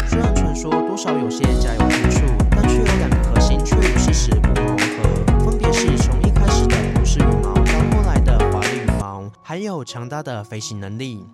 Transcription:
0.00 finger snap
0.12 E2
0.24 B3 E4 G#4, kick
0.36 F#2
0.71 B3 E4 G#4
1.07 B3 E4 G#4
1.44 B1 B3 D#4 F#4, kick, closed hi-hat, crash
1.56 closed hi-hat
1.68 closed hi-hat
1.79 B1 B3 D#4 F#4, closed hi-hat
1.92 clap, closed hi-hat
2.04 B1, closed hi-hat
2.16 B2, kick, closed hi-hat
2.28 closed hi-hat
2.40 kick, closed hi-hat
2.52 B1, closed hi-hat
2.63 B2 B3 D#4 F#4, kick, closed hi-hat
2.76 closed hi-hat
2.88 B1, clap, closed hi-hat
3.00 closed hi-hat
3.12 A#1, kick, closed hi-hat
3.24 closed hi-hat
3.36 B1 B3 D#4 G#4, kick, closed hi-hat
3.48 closed hi-hat
3.59 closed hi-hat
3.71 B1 B3 D#4 F#4, kick, closed hi-hat
3.84 clap, closed hi-hat
3.96 B1, closed hi-hat
4.08 B2, kick, closed hi-hat
4.20 closed hi-hat
4.32 kick, closed hi-hat
4.44 B1, closed hi-hat
4.56 B2 B3 D#4 G#4, closed hi-hat
4.68 closed hi-hat
4.80 clap, closed hi-hat
4.92 closed hi-hat
5.04 E1, closed hi-hat
5.16 closed hi-hat
5.28 F#1 A#3 F#4 G#4, kick, closed hi-hat
5.40 closed hi-hat
5.52 closed hi-hat
5.63 F#1 A#3 F#4 A#4, closed hi-hat
5.76 clap, closed hi-hat
5.87 F#1, closed hi-hat
6.00 F#2, kick, closed hi-hat
6.12 closed hi-hat
6.24 kick, closed hi-hat
6.36 F#1, closed hi-hat
6.47 F#2 A#3 F#4 G#4, kick, closed hi-hat
6.60 closed hi-hat
6.72 F#1, clap, closed hi-hat
6.84 closed hi-hat
6.96 E1, kick, closed hi-hat
7.08 closed hi-hat
7.20 F#1 A#3 F#4 G#4, kick, closed hi-hat
7.32 closed hi-hat
7.43 closed hi-hat
7.55 F#1 A#3 F#4 G#4, kick, closed hi-hat
7.68 clap, closed hi-hat
7.80 F#1, closed hi-hat
7.92 F#2, kick, closed hi-hat
8.04 closed hi-hat
8.16 kick, closed hi-hat
8.28 F#1, closed hi-hat
8.40 F#2 A#3 F#4 G#4, closed hi-hat
8.52 closed hi-hat
8.64 clap, closed hi-hat
8.76 closed hi-hat
8.88 A#1, open hi-hat

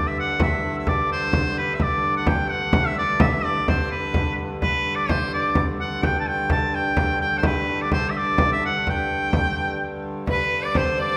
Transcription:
Already playing: G2 D3
0.07 E5
0.17 F#5, frame drum
0.40 E5, frame drum
0.78 E5
0.87 D5, frame drum
1.11 C5, frame drum
1.33 frame drum
1.57 B4, frame drum
1.74 E5
1.80 D5, frame drum
2.17 F#5
2.27 G5, frame drum
2.50 F#5, frame drum
2.73 frame drum
2.87 E5
2.97 D5, frame drum
3.20 E5, frame drum
3.44 D5, frame drum
3.68 C5, frame drum
3.91 B4, frame drum
4.14 frame drum
4.39 frame drum
4.61 G2 D3 B4, frame drum
4.96 D5
5.09 C5, frame drum
5.33 D5, frame drum
5.55 frame drum
5.80 F#5, frame drum
6.03 G5, frame drum
6.20 A5
6.28 G5
6.50 A5, frame drum
6.73 G5, frame drum
6.97 frame drum
7.21 G5, frame drum
7.38 C5
7.43 B4, frame drum
7.82 D5
7.92 C5, frame drum
8.10 E5
8.15 D5, frame drum
8.38 frame drum
8.52 E5
8.62 F#5, frame drum
8.87 G5, frame drum
9.33 frame drum
9.57 frame drum
10.04 frame drum
10.27 G2 D3 B4, frame drum
10.31 B4
10.62 D5
10.75 C5, frame drum
10.99 D5, frame drum

